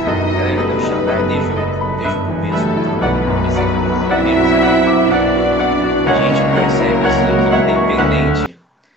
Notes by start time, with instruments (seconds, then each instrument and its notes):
0.06 double bass section F#1, grand piano F#2, french horn section B3, cello section D#4, viola section A4 D#5, violin section D#5
0.32 grand piano F#3
0.56 french horn section G3, grand piano A3, cello section B3, viola section A4 D#5, violin section B4
0.83 grand piano D#4
1.07 double bass section F#1, viola section A4 D#5, grand piano B4
1.33 grand piano A4
1.57 viola section A4 D#5, grand piano D#5
1.81 grand piano B5
2.04 double bass section G1, grand piano G2, viola section B4 E5
2.28 grand piano E3
2.51 french horn section F#3, grand piano G3, cello section A3, violin section A4, viola section B4 E5
2.76 grand piano E4
3.01 grand piano B1, double bass section B1, french horn section F#3, cello section B3, violin section B4, viola section D5 F#5
3.27 grand piano F#2
3.55 grand piano F#3, viola section D5 F#5
3.83 grand piano F#4
4.10 double bass section B1, french horn section C4, cello section E4, viola section D5 F#5, grand piano D5, violin section E5
4.37 grand piano F#4
4.62 viola section D5 F#5, grand piano F#5
4.87 grand piano D6
5.10 double bass section B1, french horn section B3, cello section D4, violin section D5, viola section D5 F#5, grand piano F#5
5.36 grand piano F#4
5.59 viola section D5 F#5, grand piano D5
5.84 grand piano F#4
6.06 grand piano C#2, double bass section C#2, french horn section A#3, cello section C#4, violin section C#5, viola section C#5 F#5
6.31 grand piano C#3
6.54 grand piano F#3, french horn section F#3, cello section A#3, violin section A#4, viola section C#5 F#5
6.79 grand piano E4
7.04 double bass section C#2, grand piano C#5, viola section C#5 F#5
7.28 grand piano F#4
7.51 viola section C#5 F#5, grand piano E5
7.75 grand piano C#6
7.98 grand piano D2, double bass section D2, viola section B4 F#5
8.22 grand piano D3